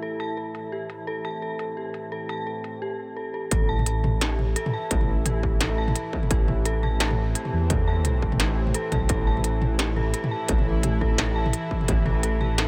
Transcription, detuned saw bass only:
3.51 A1
4.91 A1
6.31 A1
7.53 E2
8.22 A1
8.92 B1
9.10 A1
10.49 A1
11.89 A1

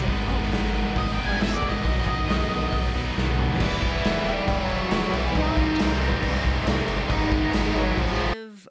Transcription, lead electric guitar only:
0.98 D#5
1.12 G5
1.25 G#5
1.40 E5
1.54 D5
1.69 D#5
3.62 E3 E4
4.28 G3 G4
4.49 F#3 G4
4.60 F#4
5.16 E3 E4
5.36 D#4 D#5
7.10 D#4 D#5
7.76 F#3 F#4
7.98 F3 F4

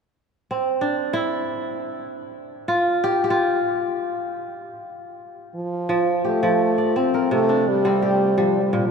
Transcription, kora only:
0.51 C4
0.81 D4
1.13 E4
2.68 F4
3.04 G4
3.24 G4
3.30 F4
5.89 F3
6.25 G4
6.43 F3
6.78 D5
6.96 C4
7.14 A#4
7.31 C3
7.49 D4
7.85 G3 C4
8.02 G4
8.38 G3
8.73 A#2

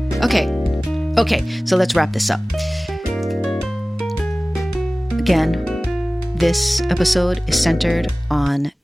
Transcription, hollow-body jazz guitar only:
Already playing: D#4
0.30 G4
0.86 D#4
2.54 D#5
2.89 G4
3.08 A#4
3.44 C#5
3.63 C5
4.00 A#4
4.19 G#4
4.55 G4
4.75 F#4
5.11 A#3
5.30 D#4
5.67 F#4
5.87 F4
6.42 G#4
6.79 F4
6.98 F#4

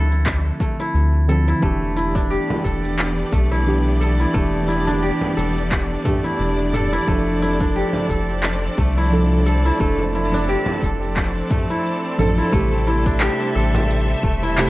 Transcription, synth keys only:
Already playing: D3 F3 C4
1.27 D3 F3 C4
1.60 E3 D4
1.64 G4
3.66 E3 D4 G4
4.33 E3 D4 G4
6.04 E3 D4 G4
7.07 F3 D4 A4
9.11 F3 D4 A4
9.78 F3 D4
9.82 A4
12.18 F3 D4 A4
12.52 C3 A3 G4
14.57 C3 A3 G4

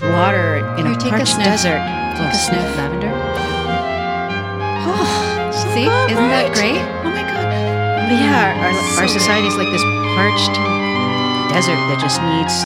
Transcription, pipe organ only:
Already playing: D#4 C5
0.00 G#2
0.63 A#2
1.22 G#3 F4 C5
1.26 F2
1.88 D#2
2.44 A#3 F4 A#4
2.49 C#2
3.05 A#3 G4 C5
3.10 E2
3.70 F2
4.31 G2
4.89 G#3 G#4 C5
4.94 F2
5.54 G#2
6.10 A#3 G4 C5
6.15 E2
6.71 G#3 G#4 C5
6.76 F2
7.36 G#2
7.98 G2
8.53 D4 G#4 D5
8.58 F2
9.16 G2
9.75 G#2
10.30 D4 G4 D5
10.34 G2
10.95 B2
11.50 D#4 G4 C5
11.54 C3
12.11 C4 F4 C5
12.15 F2

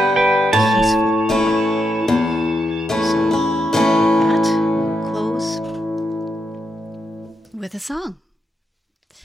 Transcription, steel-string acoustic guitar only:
Already playing: D3 G3 B3 G4
0.53 A2
1.29 E3 A3 C#4 E4
2.08 E2
2.89 E3 A3 C#4 E4
3.31 C#4 E4
3.73 A2 E3 A3 C#4 E4

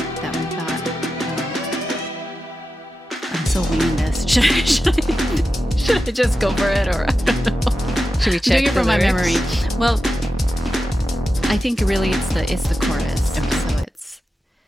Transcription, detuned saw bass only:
Already playing: E1
0.68 E1
3.46 E1
4.85 E1
5.19 E1
6.23 E1
7.62 E1
7.97 F#1
8.66 B1
9.01 E1
10.40 E1
10.74 E1
11.78 E1
13.17 E1
13.52 E1

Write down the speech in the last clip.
that we thought, um, I'm so winging this. Should I, should I, should I just go for it or I don't know? Should we I'm check doing it from my memory. Well, I think really it's the it's the chorus. Okay. So it's